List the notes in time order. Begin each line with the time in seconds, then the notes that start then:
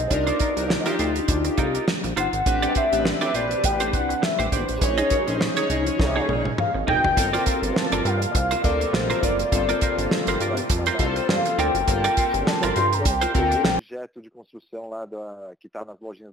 Already playing: D#5
0.10 C2 D4 D#4 F4 A#4 D5, muted clean electric guitar stroke, kick, closed hi-hat
0.27 D#4 F4 C5, closed hi-hat
0.40 D#4 F4 A#4, kick, closed hi-hat
0.56 C2 D4 D#4 F4 A#4, muted clean electric guitar stroke, closed hi-hat
0.69 muted clean electric guitar stroke, snare
0.86 D4 D#4 F4 G4 A#4, closed hi-hat
0.98 D2 D#4 F4 C5, closed hi-hat
1.15 muted clean electric guitar stroke, closed hi-hat
1.28 D2, muted clean electric guitar stroke, kick, closed hi-hat
1.45 muted clean electric guitar stroke, closed hi-hat
1.58 C2 D#4 F4 A#4, kick, closed hi-hat
1.74 D#4 F4 A#4, closed hi-hat
1.88 snare
2.04 A#1, muted clean electric guitar stroke, closed hi-hat
2.16 G1 D#4 F4 C5 F#5, closed hi-hat
2.33 G#1, muted clean electric guitar stroke, closed hi-hat
2.46 A1 C3 G3 C4 D4 G4 B4, muted clean electric guitar stroke, kick, closed hi-hat
2.62 D4 G4 D5, closed hi-hat
2.75 D4 G4 C5 E5, kick, closed hi-hat
2.92 A1 C4 D4 G4 B4, muted clean electric guitar stroke, closed hi-hat
3.05 E5, muted clean electric guitar stroke, snare
3.21 C4 D4 G4 B4 D5, closed hi-hat
3.34 A#1 D4 G4 C5 D5, closed hi-hat
3.51 muted clean electric guitar stroke, closed hi-hat
3.64 A1 G5, muted clean electric guitar stroke, kick, closed hi-hat
3.80 D4 G4 C5, closed hi-hat
3.93 C2 F#5, muted clean electric guitar stroke, kick, closed hi-hat
4.09 muted clean electric guitar stroke, closed hi-hat
4.22 E5, muted clean electric guitar stroke, snare
4.39 A1 D4 G4 C5, closed hi-hat
4.52 G#1 D4 G4 C5 D5, kick, closed hi-hat
4.68 A1, muted clean electric guitar stroke, closed hi-hat
4.80 A#1 C#3 G#3 C#4 D#4 G#4 C#5, muted clean electric guitar stroke, kick, closed hi-hat
4.98 D#4 G#4 D#5, closed hi-hat
5.10 D#4 G#4 C#5, kick, closed hi-hat
5.27 A#1 C#4 D#4 G#4 C5, muted clean electric guitar stroke, closed hi-hat
5.41 muted clean electric guitar stroke, snare
5.56 C#4 D#4 G#4 C#5, closed hi-hat
5.70 C2 D#4 G#4 D#5, closed hi-hat
5.87 muted clean electric guitar stroke, closed hi-hat
5.99 C2, muted clean electric guitar stroke, kick, snare
6.16 D#4 G#4 C#5
6.29 A#1, muted clean electric guitar stroke, high tom
6.45 muted clean electric guitar stroke, high tom
6.58 F5, muted clean electric guitar stroke, mid tom
6.74 G#1, muted clean electric guitar stroke
6.87 F1 D#4 G#4 D#5 G5, floor tom
7.04 F#1, muted clean electric guitar stroke, floor tom
7.16 G1 C3 G3 A#3 C4 F4 A4 A#4, muted clean electric guitar stroke, kick, closed hi-hat
7.33 F4 A#4 D5, closed hi-hat
7.46 F4 A#4 C5, kick, closed hi-hat
7.62 G1, muted clean electric guitar stroke, closed hi-hat
7.76 A5, muted clean electric guitar stroke, snare
7.92 G1 F4 A#4 D5, closed hi-hat
8.05 G2 F4 A#4 C5 F5, closed hi-hat
8.21 muted clean electric guitar stroke, closed hi-hat
8.34 C2, muted clean electric guitar stroke, kick, closed hi-hat
8.51 F4 A#4 C5, closed hi-hat
8.64 D2 C4 F4 A4 A#4 D5, muted clean electric guitar stroke, kick, closed hi-hat
8.80 muted clean electric guitar stroke, closed hi-hat
8.93 A#1 C5, muted clean electric guitar stroke, snare
9.10 F4 A#4 C5, closed hi-hat
9.23 F#1 F4 A#4 D5, kick, closed hi-hat
9.39 muted clean electric guitar stroke, closed hi-hat
9.52 G1 C4 F4 A4 C5, muted clean electric guitar stroke, kick, closed hi-hat
9.69 F4 A#4 D5, closed hi-hat
9.81 F4 A#4 C5, kick, closed hi-hat
9.98 G1, muted clean electric guitar stroke, closed hi-hat
10.11 muted clean electric guitar stroke, snare
10.27 G1 F4 A#4 C5, closed hi-hat
10.40 G2 F4 A#4 D5, closed hi-hat
10.57 muted clean electric guitar stroke, closed hi-hat
10.70 F2, muted clean electric guitar stroke, kick, closed hi-hat
10.86 F4 A#4 C5, closed hi-hat
10.99 C2 C4 F4 A4 C5, muted clean electric guitar stroke, kick, closed hi-hat
11.16 muted clean electric guitar stroke, closed hi-hat
11.29 G2 F5, muted clean electric guitar stroke, snare
11.45 muted clean electric guitar stroke, closed hi-hat
11.58 D2 F4 A#4 D5 G5, closed hi-hat
11.75 F#1, muted clean electric guitar stroke, closed hi-hat
11.87 G1 C4 F4 G4 A4 A#4, muted clean electric guitar stroke, kick, closed hi-hat
12.04 F4 A#4 D5, closed hi-hat
12.17 F4 A#4 C5, kick, closed hi-hat
12.33 G1, muted clean electric guitar stroke, closed hi-hat
12.47 A5, muted clean electric guitar stroke, snare
12.63 G1 F4 A#4 D5 C6, closed hi-hat
12.75 G2 F4 A#4 C5, closed hi-hat
12.92 A#5, muted clean electric guitar stroke, closed hi-hat
13.05 C2 G5, muted clean electric guitar stroke, kick, closed hi-hat
13.21 F4 A#4 C5, closed hi-hat
13.34 D2 C4 F4 A4 A#4, muted clean electric guitar stroke, kick, closed hi-hat
13.51 muted clean electric guitar stroke, closed hi-hat
13.64 A#1, muted clean electric guitar stroke, snare